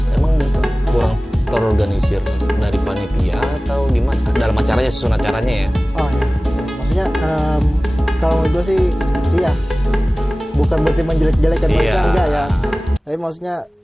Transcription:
Already playing: sub bass F#1, analog synth pad A3 B3 E4 G#4, ambient pad A3 E4 B4 G#5
0.08 shaker
0.17 kick, closed hi-hat, shaker
0.31 shaker
0.40 sub bass F#1, cross-stick, open hi-hat, shaker
0.54 grand piano A3 B3 E4 F#4 G#4, kick, closed hi-hat, shaker
0.64 synth pluck F#4, cross-stick, shaker
0.78 shaker
0.87 grand piano A3 B3 E4 F#4 G#4, open hi-hat, shaker
1.01 synth pluck F#4, kick, cross-stick, shaker
1.10 closed hi-hat, shaker
1.24 closed hi-hat, shaker
1.33 sub bass E1, kick, open hi-hat, shaker
1.47 grand piano A3 B3 E4 F#4 G#4, cross-stick, closed hi-hat, shaker
1.57 cross-stick, shaker
1.70 sub bass C#2, closed hi-hat, shaker
1.80 sub bass F#2, open hi-hat, shaker
1.93 sub bass F#1, shaker
2.03 analog synth pad A3 C#4 G#4, synth pluck C#5, kick, closed hi-hat, shaker
2.10 ambient pad C#5
2.17 shaker
2.26 sub bass B1, synth pluck C#5, cross-stick, open hi-hat, shaker
2.40 grand piano A3 B3 C#4 E4 G#4, closed hi-hat, shaker
2.49 cross-stick, shaker
2.63 kick, shaker
2.73 grand piano A3 B3 C#4 E4 G#4, open hi-hat, shaker
2.86 cross-stick, shaker
2.96 synth pluck B4, closed hi-hat, shaker
3.10 sub bass F#1, closed hi-hat, shaker
3.19 kick, open hi-hat, shaker
3.33 grand piano A3 B3 C#4 E4 G#4, cross-stick, closed hi-hat, shaker
3.42 sub bass B1, synth pluck B4, cross-stick, shaker
3.56 closed hi-hat, shaker
3.66 sub bass B1, open hi-hat, shaker
3.80 shaker
3.89 kick, closed hi-hat, shaker
4.03 shaker
4.12 sub bass B1, cross-stick, open hi-hat, shaker
4.26 grand piano A3 B3 C#4 E4 G#4, kick, closed hi-hat, shaker
4.35 synth pluck A4, cross-stick, shaker
4.49 shaker
4.58 grand piano A3 B3 C#4 E4 G#4, open hi-hat, shaker
4.73 synth pluck C#5, kick, cross-stick, shaker
4.82 closed hi-hat, shaker
4.96 closed hi-hat, shaker
5.05 sub bass A1, kick, open hi-hat, shaker
5.19 grand piano A3 B3 C#4 E4 G#4, cross-stick, closed hi-hat, shaker
5.28 cross-stick, shaker
5.42 sub bass F#1, closed hi-hat, shaker
5.52 sub bass F#1, open hi-hat, shaker
5.66 sub bass B1, shaker
5.75 synth pluck A4, analog synth pad A4, kick, closed hi-hat, shaker
5.89 shaker
5.97 sub bass B1, synth pluck A4, cross-stick, open hi-hat, shaker
6.12 grand piano A3 B3 C#4 E4 G#4, closed hi-hat, shaker
6.21 cross-stick, shaker
6.36 kick, shaker
6.45 grand piano A3 B3 C#4 E4 G#4, open hi-hat, shaker
6.59 cross-stick, shaker
6.68 synth pluck G#4, closed hi-hat, shaker
6.82 sub bass F#1, closed hi-hat, shaker
6.91 kick, open hi-hat, shaker
7.05 grand piano A3 B3 C#4 E4 G#4, cross-stick, closed hi-hat, shaker
7.15 sub bass B1, synth pluck G#4, cross-stick, shaker
7.29 closed hi-hat, shaker
7.38 sub bass B1, open hi-hat, shaker
7.52 shaker
7.61 kick, closed hi-hat, shaker
7.75 shaker
7.84 sub bass B1, cross-stick, open hi-hat, shaker
7.99 grand piano A3 B3 C#4 E4 G#4, kick, closed hi-hat, shaker
8.07 synth pluck G#4, cross-stick, shaker
8.22 closed hi-hat, shaker
8.31 grand piano A3 B3 C#4 E4 G#4, open hi-hat, shaker
8.45 synth pluck A4, kick, cross-stick, shaker
8.54 closed hi-hat, shaker
8.68 closed hi-hat, shaker
8.77 sub bass A1, grand piano A3 B3 C#4 E4 G#4, kick, cross-stick, open hi-hat, shaker
8.91 closed hi-hat, shaker
9.01 sub bass F#1, grand piano A3 B3 C#4 E4 G#4, cross-stick, shaker
9.15 sub bass A1, grand piano A3 B3 C#4 E4 G#4, cross-stick, closed hi-hat, shaker
9.24 sub bass E2, grand piano A3 B3 E4 F#4 G#4, open hi-hat, shaker
9.38 cross-stick, shaker
9.47 analog synth pad B3 E4 G#4, synth pluck B4, kick, closed hi-hat, crash, shaker
9.62 shaker
9.70 sub bass F#1, synth pluck B4, cross-stick, open hi-hat, shaker
9.84 grand piano A3 B3 E4 F#4 G#4, closed hi-hat, shaker
9.93 ambient pad B4, cross-stick, shaker
10.08 kick, shaker
10.16 grand piano A3 B3 E4 F#4 G#4, open hi-hat, shaker
10.31 cross-stick, shaker
10.40 synth pluck A4, closed hi-hat, shaker
10.54 sub bass C#2, closed hi-hat, shaker
10.63 kick, open hi-hat, shaker
10.77 grand piano A3 B3 E4 F#4 G#4, cross-stick, closed hi-hat, shaker
10.87 sub bass F#1, synth pluck A4, cross-stick, shaker
11.01 closed hi-hat, shaker
11.09 sub bass F#1, open hi-hat, shaker
11.24 shaker
11.33 kick, closed hi-hat, shaker
11.47 shaker
11.56 sub bass F#1, cross-stick, open hi-hat, shaker
11.70 grand piano A3 B3 E4 F#4 G#4, kick, closed hi-hat, shaker
11.80 synth pluck G#4, cross-stick, shaker
11.95 shaker
12.03 grand piano A3 B3 E4 F#4 G#4, open hi-hat, shaker
12.17 synth pluck B4, kick, cross-stick, shaker
12.26 closed hi-hat, shaker
12.40 closed hi-hat, shaker
12.50 sub bass E1, kick, open hi-hat, shaker
12.63 grand piano A3 B3 E4 F#4 G#4, cross-stick, closed hi-hat, shaker
12.73 cross-stick, shaker
12.86 sub bass C#2, closed hi-hat, shaker

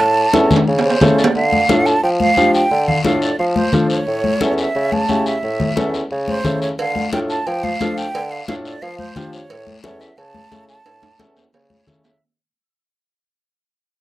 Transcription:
Already playing: flute A5
0.00 bassoon A2, high conga, high timbale, long guiro
0.33 bassoon E2, upright piano C#4 E4 A4, high conga, high timbale, short guiro
0.51 high conga, low conga, short guiro
0.56 high timbale
0.68 bassoon C#3, high conga, long guiro
0.79 low timbale
0.84 flute C5
0.90 low timbale
1.01 bassoon C#3, upright piano C#4 E4 A4, high conga, low conga, low timbale, short guiro
1.18 flute D5, short guiro
1.24 low timbale
1.35 bassoon D3, flute F5, high conga, long guiro
1.52 high conga
1.69 bassoon A2, upright piano D4 F4 A4, high conga, short guiro
1.86 flute A5, short guiro
2.03 bassoon F3, flute G5, high conga, long guiro
2.20 flute F5, high conga
2.37 bassoon F3, upright piano D4 F4 G4, high conga, short guiro
2.54 flute G5, short guiro
2.71 bassoon D3, high conga, long guiro
2.88 flute F5, low conga
3.05 bassoon A2, upright piano D4 F4 A4, flute F5, high conga, short guiro
3.22 flute D5, short guiro
3.39 bassoon F3, flute F5, high conga, long guiro
3.55 flute C5, high conga
3.73 bassoon F3, upright piano D4 F4 A4, high conga, low conga, short guiro
3.90 flute C#5, short guiro
4.07 bassoon A2, high conga, long guiro
4.24 high conga
4.41 bassoon E2, upright piano C#4 E4 A4, high conga, short guiro
4.58 flute E5, short guiro
4.75 bassoon C#3, high conga, long guiro
4.92 flute A5, high conga
5.09 bassoon C#3, upright piano C#4 E4 G4, high conga, short guiro
5.26 flute E5, short guiro
5.43 bassoon A2, high conga, long guiro
5.60 high conga, low conga
5.76 bassoon E2, upright piano C#4 E4 A4, high conga, short guiro
5.94 short guiro
6.11 bassoon C#3, high conga, long guiro
6.28 flute C5, high conga
6.44 bassoon C#3, upright piano C#4 E4 A4, high conga, low conga, short guiro
6.62 flute C#5, short guiro
6.79 bassoon D3, flute F5, cowbell, high conga, long guiro
6.96 high conga
7.12 bassoon A2, upright piano D4 F4 A4, flute G5, cowbell, high conga, short guiro
7.30 flute A5, short guiro
7.47 bassoon F3, flute G5, cowbell, high conga, long guiro
7.64 flute F5, high conga
7.81 bassoon F3, upright piano D4 F4 A4, cowbell, high conga, short guiro
7.97 flute G5, short guiro
8.15 bassoon D3, cowbell, high conga, long guiro
8.31 flute F5
8.48 bassoon A2, upright piano D4 F4 A4, flute F5, cowbell, high conga, short guiro
8.65 flute D5, short guiro
8.82 bassoon F3, flute F5, cowbell, high conga, long guiro
8.98 flute C5, high conga
9.16 bassoon F3, upright piano D4 F4 G4, cowbell, high conga, low conga, short guiro
9.33 flute C#5, short guiro
9.50 bassoon A2, cowbell, high conga, long guiro
9.67 high conga
9.83 bassoon E2, upright piano C#4 E4 A4, flute C#5, cowbell, high conga, short guiro
10.00 flute E5, short guiro
10.18 bassoon C#3, flute A5, cowbell, high conga, long guiro
10.34 high conga
10.51 bassoon C#3, upright piano C#4 E4 A4, cowbell, high conga, short guiro
10.68 flute A5, short guiro
10.86 bassoon A2, cowbell, high conga, high timbale, long guiro
11.03 high conga, high timbale
11.19 bassoon E2, upright piano C#4 E4 A4, cowbell, high conga, high timbale, short guiro
11.37 low timbale, short guiro
11.53 bassoon C#3, cowbell, high conga, low timbale, long guiro
11.70 flute C#5, high conga
11.87 bassoon C#3, upright piano C#4 E4 A4, cowbell, high conga, low conga, short guiro
12.04 flute E5, low timbale, short guiro

